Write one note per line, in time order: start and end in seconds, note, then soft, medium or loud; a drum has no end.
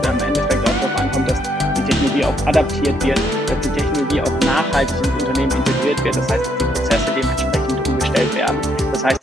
0.00 0.15 G1 loud
0.00 0.14 G2 medium
0.00 5.00 D3 medium
0.00 0.11 D3 medium
0.00 0.14 B3 medium
0.00 0.14 D4 medium
0.00 2.50 G4 loud
0.00 0.14 G4 medium
0.00 0.14 B4 loud
0.00 0.62 D5 loud
0.00 kick loud
0.00 closed hi-hat medium
0.00 cabasa soft
0.04 7.50 G3 medium
0.04 7.50 D4 medium
0.04 0.63 D5 loud
0.19 0.31 G1 medium
0.19 0.31 B3 loud
0.19 closed hi-hat soft
0.19 cabasa soft
0.35 0.47 G1 loud
0.35 0.46 D3 loud
0.35 closed hi-hat medium
0.51 0.62 G1 medium
0.51 0.61 G2 loud
0.51 0.61 B3 medium
0.51 0.61 D4 medium
0.51 0.62 D4 loud
0.51 0.61 G4 medium
0.51 0.61 B4 loud
0.51 closed hi-hat soft
0.51 cabasa medium
0.66 0.78 G1 loud
0.66 0.73 D3 loud
0.66 1.25 F#5 loud
0.66 1.30 F#5 loud
0.66 snare loud
0.66 closed hi-hat medium
0.66 cabasa soft
0.82 0.93 G4 loud
0.82 closed hi-hat soft
0.82 cabasa soft
0.97 1.09 G1 medium
0.97 1.56 G2 medium
0.97 1.09 D3 medium
0.97 1.56 B3 medium
0.97 1.56 D4 medium
0.97 1.56 G4 medium
0.97 1.56 B4 medium
0.97 closed hi-hat medium
1.13 1.25 G1 medium
1.13 1.25 B3 medium
1.13 closed hi-hat soft
1.13 cabasa medium
1.29 1.40 G1 loud
1.29 1.36 D3 medium
1.29 2.22 G5 loud
1.29 2.19 G5 loud
1.29 kick loud
1.29 closed hi-hat medium
1.29 cabasa soft
1.44 1.56 B3 loud
1.44 closed hi-hat soft
1.44 cabasa soft
1.60 1.71 G1 medium
1.60 2.03 G2 medium
1.60 1.72 D3 loud
1.60 2.03 B3 medium
1.60 2.03 D4 medium
1.60 2.03 G4 medium
1.60 2.03 E5 medium
1.60 closed hi-hat medium
1.76 1.87 G1 medium
1.76 1.87 D4 loud
1.76 closed hi-hat soft
1.76 cabasa medium
1.91 2.03 D1 loud
1.91 1.98 D3 loud
1.91 snare loud
1.91 closed hi-hat medium
1.91 cabasa soft
2.07 2.19 G2 medium
2.07 2.19 B3 medium
2.07 2.19 D4 medium
2.07 2.18 G4 loud
2.07 2.19 G4 medium
2.07 2.19 E5 medium
2.07 closed hi-hat soft
2.07 cabasa soft
2.22 2.34 G1 medium
2.22 2.34 D3 medium
2.22 2.32 E3 loud
2.22 2.32 B3 medium
2.22 2.32 D4 medium
2.22 2.32 G4 medium
2.22 2.33 A4 loud
2.22 open hi-hat medium
2.38 2.50 G1 medium
2.38 2.50 B3 medium
2.38 closed hi-hat soft
2.38 cabasa medium
2.54 2.65 E1 loud
2.54 2.61 D3 medium
2.54 2.64 E3 medium
2.54 2.64 D4 medium
2.54 7.50 E4 medium
2.54 2.64 E4 medium
2.54 3.12 G4 medium
2.54 2.64 G4 medium
2.54 3.13 G4 loud
2.54 2.64 B4 loud
2.54 kick loud
2.54 closed hi-hat medium
2.54 cabasa medium
2.69 2.81 E1 medium
2.69 2.81 G3 loud
2.69 closed hi-hat soft
2.69 cabasa soft
2.85 2.96 E1 medium
2.85 2.97 D3 loud
2.85 closed hi-hat medium
3.01 3.12 E1 medium
3.01 3.11 E3 loud
3.01 3.12 B3 loud
3.01 3.11 D4 medium
3.01 3.11 E4 medium
3.01 3.11 G4 medium
3.01 3.11 B4 loud
3.01 closed hi-hat soft
3.01 cabasa medium
3.16 3.28 E1 loud
3.16 3.23 D3 loud
3.16 3.75 A4 loud
3.16 snare loud
3.16 closed hi-hat medium
3.16 cabasa medium
3.32 3.43 D4 loud
3.32 closed hi-hat soft
3.32 cabasa soft
3.48 3.59 E1 loud
3.48 3.59 D3 medium
3.48 4.06 E3 medium
3.48 4.06 D4 medium
3.48 4.06 E4 medium
3.48 4.06 G4 medium
3.48 4.06 B4 medium
3.48 closed hi-hat medium
3.63 3.75 E1 medium
3.63 3.75 G3 medium
3.63 closed hi-hat soft
3.63 cabasa medium
3.79 3.90 E1 loud
3.79 3.86 D3 medium
3.79 4.37 G4 loud
3.79 4.38 G4 medium
3.79 kick loud
3.79 closed hi-hat medium
3.79 cabasa medium
3.95 4.06 G3 loud
3.95 closed hi-hat soft
3.95 cabasa soft
4.10 4.21 E1 medium
4.10 4.22 D3 loud
4.10 4.53 E3 medium
4.10 4.53 D4 medium
4.10 4.53 E4 medium
4.10 4.53 G4 medium
4.10 4.53 B4 medium
4.10 kick medium
4.10 closed hi-hat medium
4.26 4.37 E1 medium
4.26 4.37 B3 loud
4.26 closed hi-hat soft
4.26 cabasa medium
4.41 4.53 D1 loud
4.41 4.48 D3 loud
4.41 5.00 B4 loud
4.41 snare loud
4.41 closed hi-hat medium
4.41 cabasa soft
4.57 4.67 E3 medium
4.57 4.68 D4 loud
4.57 4.67 D4 medium
4.57 4.67 E4 medium
4.57 4.67 G4 medium
4.57 4.67 B4 medium
4.57 closed hi-hat soft
4.57 cabasa soft
4.72 4.84 E1 loud
4.72 4.84 D3 medium
4.72 open hi-hat medium
4.88 5.00 E1 medium
4.88 5.00 G3 medium
4.88 closed hi-hat soft
4.88 cabasa medium
5.04 5.15 C2 loud
5.04 5.14 C3 medium
5.04 7.51 C3 medium
5.04 5.11 E3 medium
5.04 5.14 C4 medium
5.04 5.14 E4 medium
5.04 5.14 G4 medium
5.04 5.14 B4 loud
5.04 5.62 B4 loud
5.04 5.63 B4 loud
5.04 kick loud
5.04 closed hi-hat medium
5.04 cabasa medium
5.19 5.31 C2 medium
5.19 5.31 B3 loud
5.19 closed hi-hat soft
5.19 cabasa soft
5.35 5.46 C2 loud
5.35 5.47 E3 loud
5.35 closed hi-hat medium
5.51 5.62 C2 medium
5.51 5.61 C3 loud
5.51 5.61 C4 loud
5.51 5.62 C4 loud
5.51 5.61 E4 loud
5.51 5.61 G4 medium
5.51 5.61 B4 loud
5.51 closed hi-hat soft
5.51 cabasa medium
5.66 5.78 C2 loud
5.66 5.73 E3 loud
5.66 6.25 C5 loud
5.66 snare loud
5.66 closed hi-hat medium
5.66 cabasa medium
5.82 5.93 E4 loud
5.82 closed hi-hat soft
5.82 cabasa soft
5.97 6.09 C2 loud
5.97 6.56 C3 medium
5.97 6.09 E3 medium
5.97 6.56 C4 medium
5.97 6.56 E4 medium
5.97 6.56 G4 medium
5.97 6.56 C5 medium
5.97 closed hi-hat medium
6.13 6.25 C2 medium
6.13 6.25 B3 medium
6.13 closed hi-hat soft
6.13 cabasa medium
6.29 6.40 C2 loud
6.29 6.36 E3 medium
6.29 6.88 B4 loud
6.29 6.93 B4 loud
6.29 kick loud
6.29 closed hi-hat medium
6.29 cabasa medium
6.44 6.56 B3 loud
6.44 closed hi-hat soft
6.44 cabasa soft
6.60 6.71 C2 medium
6.60 7.03 C3 medium
6.60 6.72 E3 loud
6.60 7.03 C4 medium
6.60 7.03 E4 medium
6.60 7.03 G4 medium
6.60 7.03 B4 medium
6.60 closed hi-hat medium
6.76 6.87 C2 medium
6.76 6.87 C4 loud
6.76 closed hi-hat soft
6.76 cabasa medium
6.91 7.03 G1 loud
6.91 6.98 E3 loud
6.91 7.50 E5 loud
6.91 7.56 E5 loud
6.91 snare loud
6.91 closed hi-hat medium
6.91 cabasa medium
7.07 7.17 C3 medium
7.07 7.17 C4 medium
7.07 7.17 E4 medium
7.07 7.19 E4 loud
7.07 7.17 G4 medium
7.07 7.17 B4 medium
7.07 closed hi-hat soft
7.07 cabasa soft
7.22 7.34 C2 loud
7.22 7.34 E3 medium
7.22 open hi-hat medium
7.38 7.50 C2 medium
7.38 7.50 B3 medium
7.38 closed hi-hat soft
7.38 cabasa medium
7.54 7.65 D2 loud
7.54 9.17 D3 medium
7.54 7.61 D3 medium
7.54 7.64 D3 medium
7.54 9.17 A3 medium
7.54 9.17 C4 medium
7.54 7.64 C4 medium
7.54 7.64 D4 medium
7.54 8.12 G4 loud
7.54 9.17 G4 medium
7.54 7.64 G4 medium
7.54 8.16 G4 loud
7.54 7.64 A4 loud
7.54 kick loud
7.54 closed hi-hat medium
7.54 cabasa medium
7.70 7.81 D2 medium
7.70 7.81 A3 loud
7.70 closed hi-hat soft
7.70 cabasa soft
7.85 7.97 D2 medium
7.85 7.97 D3 loud
7.85 closed hi-hat medium
8.01 8.12 D2 medium
8.01 8.11 D3 loud
8.01 8.12 C4 loud
8.01 8.11 C4 medium
8.01 8.11 D4 medium
8.01 8.11 G4 medium
8.01 8.11 A4 loud
8.01 closed hi-hat soft
8.01 cabasa medium
8.16 8.28 D2 loud
8.16 8.23 D3 loud
8.16 8.75 A4 loud
8.16 8.81 A4 loud
8.16 snare loud
8.16 closed hi-hat medium
8.16 cabasa medium
8.32 8.43 D4 loud
8.32 closed hi-hat soft
8.32 cabasa soft
8.48 8.59 D2 medium
8.48 8.59 D3 medium
8.48 9.07 D3 medium
8.48 9.07 C4 medium
8.48 9.07 D4 medium
8.48 9.07 G4 medium
8.48 9.07 A4 loud
8.48 closed hi-hat medium
8.63 8.75 D2 medium
8.63 8.75 A3 medium
8.63 closed hi-hat soft
8.63 cabasa medium
8.79 8.90 D2 loud
8.79 8.86 D3 medium
8.79 9.08 G4 loud
8.79 9.10 G4 loud
8.79 kick loud
8.79 closed hi-hat medium
8.79 cabasa medium
8.95 9.06 A3 loud
8.95 closed hi-hat soft
8.95 cabasa soft
9.10 9.17 D2 medium
9.10 9.17 D3 loud
9.10 9.17 D3 medium
9.10 9.17 C4 medium
9.10 9.17 D4 medium
9.10 9.17 G4 medium
9.10 9.17 A4 medium
9.10 9.17 A4 loud
9.10 9.17 A4 medium
9.10 kick medium
9.10 closed hi-hat medium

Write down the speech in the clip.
im Endeffekt auch darauf ankommt, dass die Technologie auch adaptiert wird, dass die Technologie auch nachhaltig ins Unternehmen integriert wird. Das heißt, dass die Prozesse dementsprechend umgestellt werden. Das heißt,